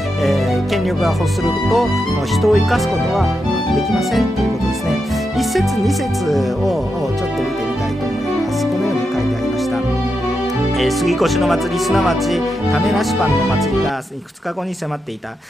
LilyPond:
<<
  \new Staff \with { instrumentName = "Violin section" } { \time 6/8 \key g \major \tempo 4. = 87 d''8. e''16 fis''8 e''8 d''8 b'8 | b''8. a''16 b''8 c'''8 b''8 a''8 | g''8. fis''16 g''8 a''8 g''8 fis''8 | e''8 g''8 a''8 d''8 e''8 fis''8 |
g''4. r4. | r8 d''4. d''4 | d''8 d''4. d''4 | r8 d''4. d''4 |
d''8 d''4. d''4 | \key e \minor fis''8 fis''8 fis''8 e''8 e''8 e''8 | }
  \new Staff \with { instrumentName = "Violin section" } { \time 6/8 \key g \major <b g'>8 <d' b'>8 <b g'>8 <d' b'>8 <b g'>8 <d' b'>8 | <e' g'>8 <e' g'>8 <e' g'>8 <fis' a'>8 <fis' a'>8 <fis' a'>8 | <g' c''>8 <g' c''>8 <g' c''>8 <d' d''>8 <d' d''>8 <d' d''>8 | <e' a'>8 <e' a'>8 <e' a'>8 <fis' a'>8 <fis' a'>8 <fis' a'>8 |
<g' b'>8 <g' b'>8 <g' b'>8 <g' b'>8 <g' b'>8 <g' b'>8 | g'8. fis'16 g'8 a'8 g'8 fis'16 e'16 | d'8. e'16 fis'8 e'8 d'8 c'8 | g'8. fis'16 g'8 a'8 g'8 fis'16 e'16 |
d'8. e'16 fis'8 e'8 d'8 b8 | \key e \minor a'8. g'16 a'8 b'8 a'8 g'8 | }
  \new Staff \with { instrumentName = "Viola section" } { \time 6/8 \key g \major <d b>8 <g d'>8 <d b>8 <g d'>8 <d b>8 <g d'>8 | <g b>8 <g b>8 <g b>8 <a d'>8 <a d'>8 <a d'>8 | <e e'>8 <e e'>8 <e e'>8 <fis b>8 <fis b>8 <fis b>8 | <a c'>8 <a c'>8 <a c'>8 <a c'>8 <a c'>8 <a c'>8 |
<g b>8 <g b>8 <g b>8 <g b>8 <g b>8 <g b>8 | r8 <b g'>4. <b g'>4 | <c' fis'>8 <c' fis'>4. <c' fis'>4 | r8 <b g'>4. <b g'>4 |
<b g'>8 <b g'>4. <b g'>4 | \key e \minor <b dis'>8 <b dis'>8 <b dis'>8 <b e'>8 <b e'>8 <b e'>8 | }
  \new Staff \with { instrumentName = "Cello section" } { \clef bass \time 6/8 \key g \major g,2. | g,8 g,8 g,8 fis,8 fis,8 fis,8 | e,8 e,8 e,8 d,8 d,8 d,8 | c,8 c,8 c,8 d,8 d,8 d,8 |
g,8 g,8 g,8 g,8 g,8 g,8 | e'4. d'4. | c'2. | b4. d'4. |
b2. | \key e \minor a4. g4. | }
  \new Staff \with { instrumentName = "Double bass section" } { \clef bass \time 6/8 \key g \major g,,2. | g,,8 g,,8 g,,8 fis,,8 fis,,8 fis,,8 | e,,8 e,,8 e,,8 d,8 d,8 d,8 | c,8 c,8 c,8 d,8 d,8 d,8 |
g,,8 g,,8 g,,8 g,,8 g,,8 g,,8 | g,,4. g,,4. | a,,4. a,,4. | b,,4. b,,4. |
g,,4. g,,4. | \key e \minor fis,,8 fis,,8 fis,,8 g,,8 g,,8 g,,8 | }
>>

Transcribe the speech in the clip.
えー、権力が欲すると人を生かすことはできませんということですね。1節2節をちょっと見てみたいと思います。このように書いてありました。え杉越の祭りすなわち種なしパンの祭りがいくつか後に迫っていた。